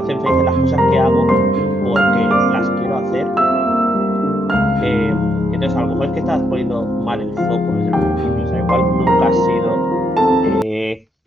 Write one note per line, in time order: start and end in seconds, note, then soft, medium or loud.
0.00 0.25 D2 soft
0.00 0.31 A2 soft
0.00 0.30 G3 soft
0.00 0.30 A3 soft
0.00 0.31 C4 soft
0.00 0.03 E4 soft
0.00 0.29 E4 soft
0.00 0.18 G4 soft
0.00 0.30 A4 medium
0.00 0.24 D5 medium
0.00 0.31 A5 medium
0.00 0.28 D6 medium
0.26 1.28 F2 soft
0.26 0.77 C5 medium
0.26 0.80 C6 medium
0.56 0.96 C3 soft
0.78 1.21 G3 soft
0.78 1.27 A#4 soft
0.78 1.30 A#5 medium
1.07 1.32 A#3 soft
1.29 4.46 G2 soft
1.29 1.93 C5 medium
1.29 1.97 C6 medium
1.57 1.97 D3 soft
1.81 2.22 G3 soft
1.96 2.29 F5 medium
1.96 2.31 F6 medium
2.07 2.48 A#3 soft
2.31 2.74 C4 soft
2.31 3.34 D5 medium
2.31 3.38 D6 medium
2.59 3.01 F4 soft
2.85 3.28 G4 soft
3.12 3.55 F4 soft
3.37 3.83 C4 soft
3.37 4.46 E5 medium
3.37 4.50 E6 medium
3.66 4.11 A#3 soft
3.95 4.39 G3 soft
4.23 4.51 D3 soft
4.50 7.93 C#2 soft
4.50 6.76 F5 medium
4.50 6.79 F6 medium
4.81 5.26 G#2 soft
5.09 5.54 F3 soft
5.37 5.82 G#3 soft
5.65 6.10 C4 soft
5.94 6.39 F4 soft
6.22 6.68 C4 soft
6.51 6.98 F4 soft
6.80 7.27 C4 soft
7.10 7.57 G#3 soft
7.37 7.85 F3 soft
7.37 7.92 F4 soft
7.37 7.95 F5 medium
7.69 7.97 G#2 soft
7.93 10.62 D#2 soft
7.93 8.67 G4 soft
7.93 8.70 G5 medium
8.24 8.70 A#2 soft
8.53 8.98 F3 soft
8.69 9.06 C5 soft
8.69 9.08 C6 medium
8.81 9.26 G3 soft
9.07 9.54 C4 soft
9.07 10.15 A#4 medium
9.07 10.19 A#5 medium
9.36 9.80 F4 soft
9.64 10.09 C4 soft
9.91 10.36 F4 soft
10.17 10.62 C4 soft
10.17 10.62 A4 medium
10.17 10.62 A5 medium
10.47 10.62 G3 soft